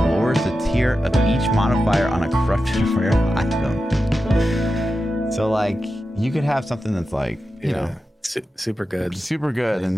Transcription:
0.00 0.59 G#1 medium
0.00 1.14 E3 medium
0.00 1.03 A3 medium
0.00 1.04 B3 medium
0.00 1.14 B3 medium
0.00 1.04 E4 medium
0.00 1.14 E4 medium
0.00 1.15 A4 medium
0.00 1.16 C#5 medium
0.00 1.08 D5 medium
0.00 0.15 G#5 medium
0.00 0.15 B5 medium
0.35 0.92 E5 medium
0.35 0.91 A5 medium
0.35 snare medium
0.35 closed hi-hat medium
0.73 1.06 G#1 medium
0.73 closed hi-hat soft
1.13 1.46 A1 loud
1.13 2.58 A3 medium
1.13 1.96 A3 medium
1.13 1.92 B3 medium
1.13 2.58 C#4 medium
1.13 2.59 E4 medium
1.13 1.94 E4 medium
1.13 1.95 A4 medium
1.13 2.59 B4 medium
1.13 1.95 C#5 medium
1.13 1.52 E5 medium
1.13 1.52 A5 loud
1.13 kick medium
1.13 closed hi-hat medium
1.54 2.17 A1 medium
1.54 closed hi-hat medium
1.74 1.93 G#5 medium
1.74 1.93 B5 medium
1.93 2.72 B3 medium
1.93 2.73 E4 medium
1.93 2.74 A4 medium
1.93 2.75 C#5 medium
1.93 snare loud
1.93 closed hi-hat medium
2.31 2.81 B1 medium
2.31 2.89 A5 medium
2.31 2.89 C#6 medium
2.31 closed hi-hat medium
2.71 4.26 A3 medium
2.71 4.31 B3 medium
2.71 4.35 E4 medium
2.71 4.34 A4 medium
2.71 4.34 C#5 medium
2.71 closed hi-hat medium
3.10 3.76 A1 medium
3.10 4.20 A3 medium
3.10 4.20 C#4 medium
3.10 4.20 E4 medium
3.10 4.21 B4 medium
3.10 3.31 G#5 medium
3.10 3.31 B5 medium
3.10 kick medium
3.10 closed hi-hat medium
3.51 4.08 E5 soft
3.51 4.07 A5 medium
3.51 closed hi-hat medium
3.90 4.23 G#1 medium
3.90 snare medium
3.90 closed hi-hat soft
4.12 snare medium
4.25 7.42 A3 medium
4.25 7.77 A3 medium
4.25 7.45 C#4 medium
4.30 7.47 A1 medium
4.30 7.81 B3 medium
4.30 7.48 E4 medium
4.30 6.64 E5 medium
4.30 kick medium
4.35 7.85 E4 medium
4.35 7.89 A4 medium
4.35 7.52 B4 medium
4.42 7.92 C#5 medium

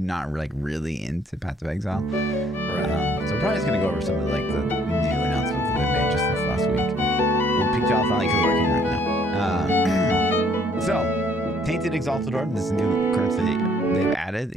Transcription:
1.89 2.13 D2 soft
1.89 2.57 A3 soft
2.12 2.73 A3 soft
2.12 2.74 F#4 soft
2.12 2.33 D5 medium
2.12 2.74 D5 soft
2.33 2.41 C#5 soft
2.55 3.19 F#3 soft
2.55 3.22 A4 soft
2.55 2.87 D5 medium
2.77 3.16 A3 soft
2.77 3.17 F#4 soft
2.77 3.17 D5 soft
2.88 2.98 E5 medium
2.99 3.19 F#5 medium
3.20 3.41 D2 soft
3.20 4.46 G3 soft
3.20 3.84 B4 medium
3.20 3.62 D5 medium
3.42 4.03 B3 soft
3.42 4.03 G4 soft
3.42 4.03 E5 soft
3.63 3.86 E5 medium
3.84 4.52 G4 soft
3.84 4.05 B4 medium
4.05 4.45 B3 soft
4.05 4.45 G4 soft
4.05 4.13 C#5 medium
4.05 4.46 E5 soft
4.27 4.48 D5 medium
4.48 4.69 C#2 soft
4.48 5.13 A3 soft
4.48 5.12 A4 medium
4.70 5.29 A3 soft
4.70 5.29 E4 soft
4.70 5.29 E5 soft
4.70 4.78 F#5 medium
4.90 5.12 E5 medium
5.11 5.73 B3 soft
5.11 5.76 A4 soft
5.11 5.44 F#5 medium
5.33 5.71 A3 soft
5.33 5.71 E4 soft
5.33 5.71 E5 soft
5.43 5.53 G5 medium
5.54 5.78 A5 medium
5.74 5.95 D2 soft
5.74 6.38 A3 soft
5.74 6.38 B4 medium
5.74 6.16 F#5 medium
5.95 6.53 A3 soft
5.95 6.53 A4 soft
5.95 6.53 D5 soft
6.17 6.35 G5 medium
6.35 6.98 F#3 soft
6.35 6.98 A4 medium
6.35 6.56 D5 medium
6.57 6.94 A3 soft
6.57 6.94 A4 soft
6.57 6.94 D5 soft
6.57 6.65 E5 medium
6.77 6.85 F#5 medium
6.98 7.18 D2 medium
6.98 9.44 B3 medium
6.98 8.21 F#4 medium
6.98 7.21 F#5 medium
7.18 7.77 A3 soft
7.18 7.77 F#4 soft
7.18 7.77 B4 soft
7.18 7.41 A5 medium
7.40 7.63 B5 medium
7.61 7.80 A5 medium
7.81 8.19 A3 soft
7.81 8.19 F#4 soft
7.81 8.20 B4 soft
7.81 8.05 A5 medium
8.03 8.22 B5 medium
8.23 8.43 E2 soft
8.23 8.84 G#4 medium
8.23 8.45 C#6 medium
8.43 9.01 G#3 soft
8.43 9.02 E4 soft
8.43 9.01 B4 soft
8.43 8.66 B5 medium
8.64 8.84 A5 medium
8.85 8.93 B4 medium
8.85 9.46 G#5 medium
9.05 9.43 G#3 soft
9.05 9.43 E4 soft
9.05 9.43 B4 soft
9.05 9.26 C#5 medium
9.27 9.47 B4 medium
9.47 9.68 F#2 medium
9.47 11.41 A3 soft
9.47 10.75 A4 medium
9.68 10.07 A3 soft
9.68 10.07 C#4 soft
9.68 10.07 A4 soft
9.68 9.88 F#5 medium
9.89 10.11 E5 medium
10.10 10.32 F#2 soft
10.10 10.31 F#5 medium
10.32 10.73 B3 soft
10.32 10.73 D#4 soft
10.32 10.73 A4 soft
10.32 10.40 D#5 medium
10.53 10.61 B4 medium
10.77 10.99 E2 soft
10.77 11.43 C#5 medium
10.77 11.77 E5 medium
11.00 11.41 A3 soft
11.00 11.41 E4 soft
11.00 11.41 A4 soft
11.44 11.67 E2 soft
11.44 11.88 G#3 soft
11.68 12.09 B3 soft
11.68 12.09 E4 soft
11.68 12.09 G#4 soft
12.11 13.36 A2 soft
12.11 12.19 A4 medium
12.34 12.68 E3 soft
12.34 12.42 G#4 soft
12.54 12.74 C#4 soft
12.54 12.74 E4 soft
12.54 12.74 A4 soft
12.54 13.42 A4 soft
12.75 13.41 B3 medium
12.75 12.94 C#4 soft
12.75 12.95 E4 soft
12.75 12.96 A4 soft
12.75 13.36 B4 medium
12.96 13.16 C#4 soft
13.17 13.37 C#4 soft
13.17 13.37 E4 soft
13.17 13.38 A4 soft
13.39 14.14 A2 soft
13.39 13.80 A3 medium
13.39 14.02 F#4 medium
13.39 13.81 A4 soft
13.60 13.94 F#3 soft
13.80 14.00 A3 soft
13.80 14.04 C#4 medium
13.80 14.01 F#4 soft
13.80 14.01 A4 soft
13.80 14.03 C#5 medium
14.01 14.14 A3 soft
14.01 14.14 D4 medium
14.01 14.10 F#4 soft
14.01 14.14 F#4 soft
14.01 14.14 A4 soft
14.01 14.14 D5 medium

